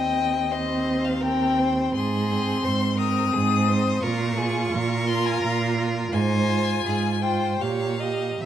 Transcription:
Already playing: cello D#2, viola C4, violin D#5 G5
0.50 viola C4, violin C5 D#5
1.04 violin F5
1.20 viola C4, violin A#4 G5
1.59 violin C5
1.94 cello G#2, violin G#4 C6
2.28 viola C4
2.63 cello G#2, violin C5
2.98 viola C4, violin A#4 D#6
3.33 cello G#2, violin G#4
3.68 viola C4, violin C5
4.02 cello A#2, viola F4, violin A#4 C#6
4.37 viola F4, violin G#4
4.73 cello A#2, violin A#4
5.07 viola F4, violin C6
5.26 violin G#5
5.42 cello A#2, violin A#5
5.76 viola F4
6.12 cello G#2, violin C5 G#5
6.47 viola F4
6.84 cello G#2, violin G#4
7.22 viola F4, violin C5 G5
7.60 cello A#2, viola G4, violin C#5 F5
8.00 viola G4, violin D#5
8.40 cello C3, violin E5

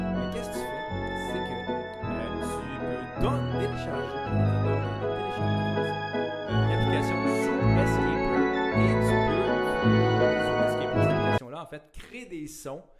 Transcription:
Already playing: bassoon B3, clarinet E4, flute section E5, violin section E6
0.14 trombone section B2 D#3, french horn section B3 F#4, viola section B3 F#4, bassoon D#4, clarinet F#4, trumpet section B4, violin section B4 D#5 F#6, flute section F#5
0.34 clarinet G#4, flute section G#5, violin section G#6
0.54 trombone section B2 D#3, viola section B3 F#4, french horn section B3 F#4, clarinet A4, trumpet section B4, violin section B4 D#5 A6, flute section A5
0.90 double bass section F#1, cello section F#2, bassoon C#4
1.27 trombone section B2 D#3, bassoon B3, viola section B3 F#4, french horn section B3 F#4, violin section B4 D#5, trumpet section B4
1.66 trombone section B2 D#3, bassoon A3, french horn section B3 F#4, viola section B3 F#4, violin section B4 D#5, trumpet section B4
2.03 double bass section E1, timpani E2, cello section E2, bassoon G#3, clarinet E4, flute section E5, violin section E6
2.21 clarinet G#4, flute section G#5, violin section G#6
2.40 trombone section B2 E3, french horn section B3 G#4, viola section B3 G#4, trumpet section B4, violin section B4 E5
2.60 clarinet D#4, flute section D#5, violin section D#6
2.79 trombone section B2 E3, bassoon B3, viola section B3 G#4, french horn section B3 G#4, violin section B4 E5, trumpet section B4
3.15 double bass section E1, cello section E2, bassoon C#4, clarinet E4, flute section E5, violin section E6
3.33 clarinet F#4, flute section F#5, violin section F#6
3.52 trombone section B2 E3, bassoon B3, viola section B3 G#4, french horn section B3 G#4, clarinet G#4, trumpet section B4, violin section B4 E5 G#6, flute section G#5
3.72 clarinet E4, flute section E5, violin section E6
3.91 trombone section B2 E3, viola section B3 G#4, french horn section B3 G#4, bassoon C#4, clarinet F#4, trumpet section B4, violin section B4 E5 F#6, flute section F#5
4.09 clarinet G#4, flute section G#5, violin section G#6
4.27 double bass section G#1, cello section G#2, bassoon B3, clarinet E4, flute section E5, violin section E6
4.45 clarinet D#4, flute section D#5, violin section D#6
4.64 trombone section B2 E3, viola section B3 G#4, french horn section B3 G#4, bassoon C#4, clarinet E4, trumpet section B4, violin section B4 E5 E6, flute section E5
4.83 clarinet F#4, flute section F#5, violin section F#6
5.01 trombone section B2 E3, bassoon B3, viola section B3 G#4, french horn section B3 G#4, clarinet G#4, trumpet section B4, violin section B4 E5 G#6, flute section G#5
5.38 double bass section G#1, cello section G#2, bassoon E4
5.75 trombone section B2 E3, viola section B3 G#4, french horn section B3 G#4, trumpet section B4, violin section B4 E5
6.13 trombone section B2 E3, viola section B3 G#4, french horn section B3 G#4, bassoon D#4, trumpet section B4, violin section B4 E5
6.48 double bass section A1, cello section A2, trombone section F#3 A3, bassoon C#4, french horn section C#4 F#4, clarinet F#4, trumpet section A4, flute section F#5, violin section F#6
6.66 clarinet A4, flute section A5, violin section A6
6.85 viola section C#4 F#4, violin section A4 F#5
7.04 clarinet C#5, flute section C#6, violin section C#7
7.24 bassoon A3, viola section C#4 F#4, violin section A4 F#5
7.42 clarinet B4, flute section B5, violin section B6
7.59 double bass section A1, cello section A2, bassoon C#4, clarinet C#5, flute section C#6, violin section C#7
7.78 clarinet B4, flute section B5, violin section B6
7.97 viola section C#4 F#4, violin section A4 F#5
8.16 clarinet C#5, flute section C#6, violin section C#7
8.36 viola section C#4 F#4, bassoon F#4, violin section A4 F#5 B6, clarinet B4, flute section B5
8.55 clarinet A4, flute section A5, violin section A6
8.71 double bass section A1, cello section A2, trombone section D#3 A3, bassoon A3, french horn section B3 F#4, trumpet section B4, clarinet C#5, flute section C#6, violin section C#7
8.89 clarinet B4, flute section B5, violin section B6
9.08 viola section B3 F#4, clarinet A4, violin section B4 D#5 A6, flute section A5
9.28 clarinet G#4, flute section G#5, violin section G#6
9.47 viola section B3 F#4, bassoon C#4, clarinet F#4, violin section B4 D#5 F#6, flute section F#5
9.82 double bass section A1, cello section A2, bassoon B3
10.19 viola section B3 F#4, bassoon D#4, violin section B4 D#5
10.58 viola section B3 F#4, violin section B4 D#5
10.94 double bass section G#1, cello section G#2, trombone section E3 G#3, french horn section B3 G#4, bassoon E4, clarinet E4, trumpet section B4, flute section E5, violin section E6
11.12 clarinet G#4, flute section G#5, violin section G#6
11.31 viola section B3 G#4, bassoon D#4, violin section B4 E5

